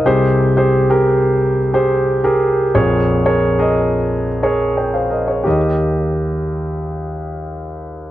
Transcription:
<<
  \new Staff \with { instrumentName = "Grand piano" } { \time 4/4 \key aes \major \tempo 4 = 89 << { <bes' ees''>16 r2. r8. | r2. <des'' g''>16 <c'' f''>16 <bes' ees''>16 <aes' des''>16~ | <aes' des''>16 r2. r8. | } \\ { <g' aes' c''>8 r16 <g' aes' c''>8 <g' aes' bes'>4 r16 <g' aes' c''>8 r16 <g' aes' bes'>8 r16 | <aes' bes' des''>8 r16 <aes' bes' des''>8 <aes' bes' ees''>4 r16 <aes' bes' des''>8 r4 | <g' bes' ees''>1 | } >> }
  \new Staff \with { instrumentName = "Grand piano" } { \clef bass \time 4/4 \key aes \major <c, c>1 | <bes,, f,>1 | ees,1 | }
>>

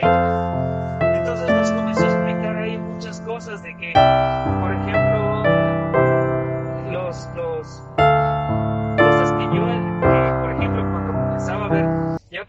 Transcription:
<<
  \new Staff \with { instrumentName = "Grand piano" } { \time 4/4 \key c \major \tempo 4 = 60 << { f''4 e''8 d''8 c''4. r8 | g''4 e''8 d''8 c''4. r8 | f''4 d''4 c''4. r8 | } \\ { <a' c''>2 <f' a'>2 | <d'' e''>2 <e' g'>2 | a'4 <f' a'>4 <e' g'>2 | } >> }
  \new Staff \with { instrumentName = "Grand piano" } { \clef bass \time 4/4 \key c \major f,8 c8 f8 a8 f2 | c,8 g,8 c8 e8 c2 | d,8 a,8 d8 f8 c,8 g,8 c8 e8 | }
>>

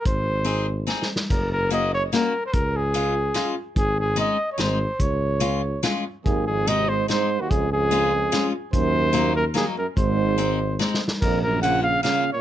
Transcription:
<<
  \new Staff \with { instrumentName = "Trumpet" } { \time 3/4 \key des \major \tempo 4 = 145 c''2 r4 | bes'8 bes'8 ees''8 des''8 bes'8. c''16 | bes'8 aes'2 r8 | aes'8 aes'8 \tuplet 3/2 { ees''4~ ees''16 des''16 } c''4 |
des''2 r4 | aes'8 aes'8 ees''8 c''8 c''8. ges'16 | aes'8 aes'2 r8 | c''4. bes'8 aes'8 bes'8 |
c''2 r4 | bes'8 bes'8 ges''8 f''8 f''8. des''16 | }
  \new Staff \with { instrumentName = "Steel-string acoustic guitar" } { \time 3/4 \key des \major r4 <c' ees' aes'>8 r8 <c' ees' aes'>8 r8 | r4 <bes des' ges'>8 r8 <bes des' ges'>8 r8 | r4 <aes des' f'>8 r8 <aes des' f'>8 r8 | r4 <aes des' ees'>8 r8 <aes c' ees'>8 r8 |
r4 <aes des' f'>8 r8 <aes des' f'>8 r8 | r4 <aes c' ees'>8 r8 <aes c' ees'>8 r8 | r4 <aes des' f'>8 r8 <aes des' f'>8 r8 | r4 <ges bes ees'>8 r8 <ges bes ees'>8 r8 |
r4 <aes c' ees'>8 r8 <aes c' ees'>8 r8 | r4 <bes des' f'>8 r8 <bes des' f'>8 r8 | }
  \new Staff \with { instrumentName = "Euphonium" } { \clef bass \time 3/4 \key des \major r2. | r2. | r2. | r2. |
r2. | ees,8 f,8 c8 aes,8 aes,8. ees,16 | f,8 f,2 r8 | ges,4. ges,8 ees,8 ges,8 |
aes,2 r4 | f,8 ges,8 des8 des8 des8. bes,16 | }
  \new Staff \with { instrumentName = "Tuba" } { \clef bass \time 3/4 \key des \major aes,,2. | ges,,2. | des,2. | aes,,2 aes,,4 |
des,2. | aes,,2. | des,2. | ees,2. |
aes,,2. | bes,,2. | }
  \new DrumStaff \with { instrumentName = "Drums" } \drummode { \time 3/4 <hh bd>4 hh4 \tuplet 3/2 { sn8 sn8 sn8 } | <cymc hh bd>4 hh4 <hh sn>4 | <hh bd>4 hh4 <hh sn>4 | <hh bd>4 hh4 <hh sn>4 |
<hh bd>4 hh4 <hh sn>4 | <hh bd>4 hh4 <hh sn>4 | <hh bd>4 hh4 <hh sn>4 | <hh bd>4 hh4 <hh sn>4 |
<hh bd>4 hh4 \tuplet 3/2 { sn8 sn8 sn8 } | <cymc hh bd>4 hh4 <hh sn>4 | }
>>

